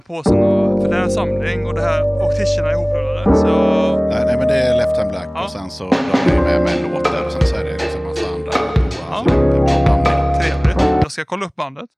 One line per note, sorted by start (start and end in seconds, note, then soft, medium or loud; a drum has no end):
0.26 3.24 G1 medium
0.26 3.23 G3 medium
0.26 3.24 A#3 medium
0.26 3.24 D4 medium
0.26 3.25 F4 medium
0.26 0.68 D5 medium
0.31 3.26 A#4 medium
0.67 1.44 C5 medium
1.42 1.76 A#4 medium
1.79 2.08 D5 medium
2.12 2.17 C#5 medium
2.17 2.93 D5 medium
2.91 3.08 C5 medium
3.26 6.24 D#2 medium
3.26 6.23 G3 medium
3.26 6.24 A#3 medium
3.26 6.24 C#4 medium
3.30 6.25 D#4 medium
3.30 6.26 A4 medium
3.30 3.84 C#5 medium
3.90 4.97 D#5 medium
5.92 snare medium
6.13 snare medium
6.24 9.24 D2 medium
6.24 9.23 F3 medium
6.24 9.24 C4 medium
6.24 6.29 C#5 medium
6.24 kick medium
6.24 closed hi-hat medium
6.30 9.25 D4 medium
6.30 6.37 G#4 medium
6.30 6.64 D5 medium
6.38 9.29 C5 medium
6.67 7.38 C5 medium
6.67 closed hi-hat medium
7.05 cross-stick medium
7.05 closed hi-hat medium
7.41 8.19 A#4 medium
7.41 kick medium
7.41 closed hi-hat medium
7.79 closed hi-hat medium
8.16 8.88 A4 medium
8.16 closed hi-hat medium
8.52 cross-stick loud
8.52 closed hi-hat medium
8.76 kick medium
8.91 closed hi-hat medium
9.25 10.74 F3 medium
9.25 10.75 B3 medium
9.25 10.75 C#4 medium
9.25 9.29 C5 medium
9.25 kick medium
9.25 closed hi-hat medium
9.29 10.74 C#2 medium
9.29 10.76 D#4 medium
9.29 10.77 G#4 medium
9.29 9.61 C#5 medium
9.61 9.66 G5 medium
9.66 10.37 F5 loud
9.66 closed hi-hat medium
9.86 kick medium
10.05 cross-stick loud
10.05 closed hi-hat medium
10.42 closed hi-hat medium
10.65 kick medium
10.76 11.04 D2 medium
10.76 11.04 F#3 medium
10.76 11.04 C4 soft
10.76 11.04 D4 medium
10.76 closed hi-hat medium
10.80 11.04 D#4 soft
10.80 11.04 A4 medium
10.80 11.04 F#5 loud